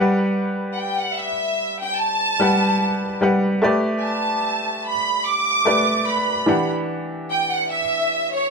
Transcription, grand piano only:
Already playing: G3 G4 B4 F#5
2.40 G3 G4 B4 F#5
3.21 G3 G4 B4 F#5
3.62 A3 G4 B4 D5
5.65 A3 G4 B4 D5
6.46 E3 D4 G4 F#5

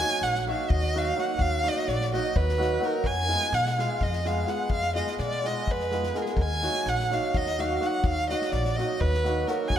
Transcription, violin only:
Already playing: G#5
0.23 F#5
0.50 F5
0.70 D#5
0.98 F5
1.20 F#5
1.41 F5
1.68 D#5
1.88 D5
2.15 D#5
2.36 B4
2.85 A#4
3.06 G#5
3.54 F#5
3.80 F5
4.03 D#5
4.27 F5
4.50 F#5
4.70 F5
4.96 D#5
5.21 D5
5.46 D#5
5.71 B4
6.18 A#4
6.22 G#4
6.31 A#4
6.41 G#5
6.88 F#5
7.14 F5
7.36 D#5
7.60 F5
7.86 F#5
8.05 F5
8.30 D#5
8.52 D5
8.76 D#5
9.00 B4
9.47 A#4
9.68 G#5

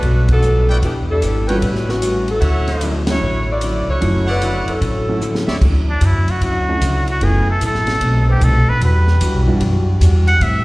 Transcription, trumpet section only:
0.69 E4 B4 D5 G5
1.47 F#4 B4 C#5 G5
2.40 E4 C#5 E5 F#5
4.26 E4 C#5 D5 F#5
5.47 E4 C#5 D5 E5

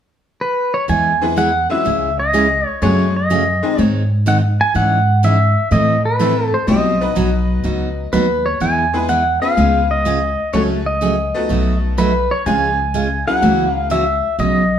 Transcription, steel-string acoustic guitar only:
0.88 E3 G#3 B3 E4 G#4
1.36 E3 G#3 B3 E4 G#4
1.85 C#3 G#3 C#4 E4 G#4
2.33 C#3 G#3 C#4 E4 G#4
2.82 C#3 F#3 A3 C#4 G#4
3.30 C#3 F#3 A3 C#4 G#4
3.78 D#3 G#3 C4 D#4 G#4
4.26 D#3 G#3 C4 D#4 G#4
4.74 E3 G#3 C#4 D#4 G#4
5.23 E3 G#3 C#4 D#4 G#4
5.71 E3 A3 C4 E4 A4
6.19 E3 A3 C4 E4 A4
6.68 B2 F#3 B3 D#4 F#4
7.15 B2 F#3 B3 D#4 F#4
7.64 B2 F#3 B3 D#4 F#4
8.13 B2 F#3 B3 D#4 F#4
8.60 E3 G#3 B3 E4 G#4
9.08 E3 G#3 B3 E4 G#4
9.57 C#3 G#3 B3 F4 G#4
10.05 C#3 G#3 B3 F4 G#4
10.53 C#3 F#3 A3 C#4 G#4
11.01 C#3 F#3 A3 C#4 G#4
11.49 B2 F#3 A3 D#4 F#4
11.98 B2 F#3 A3 D#4 F#4
12.46 C#3 G#3 C#4 F4 G#4
12.94 C#3 G#3 C#4 F4 G#4
13.42 C#3 E3 A#3 C#4 F#4
13.90 C#3 E3 A#3 C#4 F#4
14.39 B2 C#3 F#3 B3 D#4 B4

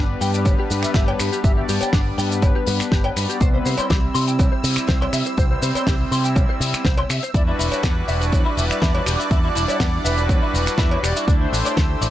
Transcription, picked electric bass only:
Already playing: G1
0.21 G2
0.46 G1
0.71 G2
0.84 muted picked electric bass stroke
0.95 G1
1.20 G2
1.44 G1
1.69 G2
1.82 muted picked electric bass stroke
1.93 G1
2.18 G2
2.43 G1
2.67 G2
2.80 muted picked electric bass stroke
2.92 G1
3.17 G2
3.41 C2
3.65 C3
3.78 muted picked electric bass stroke
3.90 C2
4.15 C3
4.39 C2
4.64 C3
4.77 muted picked electric bass stroke
4.88 C2
5.13 C3
5.38 C2
5.62 C3
5.75 muted picked electric bass stroke
5.87 C2
6.11 C3
6.36 C2
6.60 C3
6.74 muted picked electric bass stroke
6.85 C2
7.10 C3
7.34 E2
7.59 E1
7.72 muted picked electric bass stroke
7.84 E2
8.08 E1
8.33 E2
8.57 E1
8.70 muted picked electric bass stroke
8.82 E2
9.07 E1
9.31 E2
9.56 E1
9.69 muted picked electric bass stroke
9.80 E2
10.05 E1
10.29 E2
10.54 E1
10.67 muted picked electric bass stroke
10.78 E2
11.03 E1
11.28 D2
11.52 A1
11.65 muted picked electric bass stroke
11.77 D2
12.01 A1

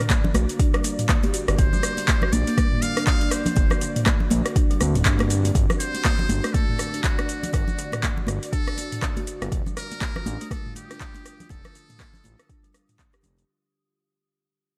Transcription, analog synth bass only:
0.34 A#1
1.48 G1
1.59 G1
2.33 A#1
3.57 G1
4.31 A#1
4.81 D2
4.95 D1
5.06 G1
5.55 G1
6.29 G1
7.54 G1
8.28 G1
9.41 G1
9.52 F1
10.26 A1
11.50 F1
12.25 A1
13.24 F1

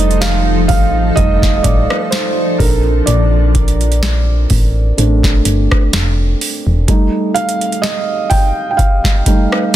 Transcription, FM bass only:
Already playing: F1
0.70 A1
1.17 F1
1.64 A1
2.60 A#1
3.08 A#1
4.51 A1
4.98 A1
5.45 G1
5.93 F1
6.67 E1

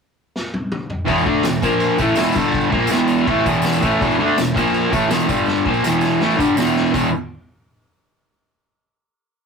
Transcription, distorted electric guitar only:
1.05 E2 B2 E3
1.25 D3 A3 D4
1.45 E2 B2
1.62 A#2 F3 A#3
1.98 A2 E3 A3
2.17 E2 B2 E3
2.34 G2 D3 G3
2.70 A#2 F3 A#3
2.89 E2 B2 E3
3.26 A2 E3 A3
3.45 E2 B2 E3
3.81 A2 E3 A3
4.00 E2 B2 E3
4.18 D3 A3 D4
4.37 E2 B2
4.54 A#2 F3 A#3
4.91 A2 E3 A3
5.09 E2 B2 E3
5.27 G2 D3 G3
5.65 A#2 F3 A#3
5.84 E2 B2 E3
6.20 A2 E3 A3
6.36 G2 D3 G3
6.56 E2 B2 E3
6.92 E2 B2 E3

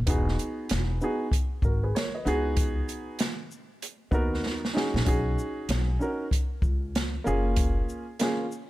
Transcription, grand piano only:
0.07 B3 D#4 F#4 G#4
1.01 B3 D#4 F#4 G#4
1.65 F#4 A#4
1.83 G#4 B4
1.95 A#4 C#5
2.15 B4 D#5
2.25 B3 D#4 F#4 G#4
4.11 B3 D#4 F#4 A#4
4.74 C#4 D#4 F#4 G#4
5.05 C#4 D#4 F#4 G#4
5.99 C#4 D#4 F#4 A#4
7.24 A#3 C#4 F4 G#4
8.20 A#3 C#4 F4 G#4

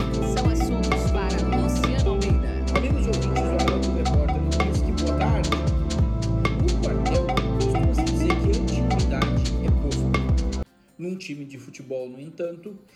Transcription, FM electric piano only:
0.22 G4
0.45 E4
1.14 G4
2.06 G4
7.14 C5
7.60 G4
7.74 E4
7.98 E4
8.20 E4

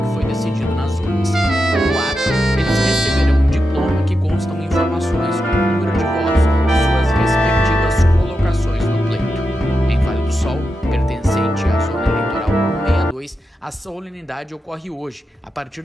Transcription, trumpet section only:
4.74 D4 A4 B4 E5
5.01 B3 F4 A4 D5
5.15 D4 A4 B4 E5
5.42 D4 A4 B4 F5
5.83 D4 A4 B4 E5
5.98 E4 A#4 D5 G5
6.24 D4 G4 A#4 E5
6.65 E4 A#4 D5 G5
7.06 G4 D5 E5 A5
11.26 D4 G4 A#4 E5
11.53 A#3 E4 G4 D5
11.67 D4 G4 A#4 E5
11.85 E5
11.93 D4 G4 A#4 F5
12.33 D4 G4 A#4 E5
12.49 D4 G4 A#4 E5
12.76 D4 G4 A#4 F5

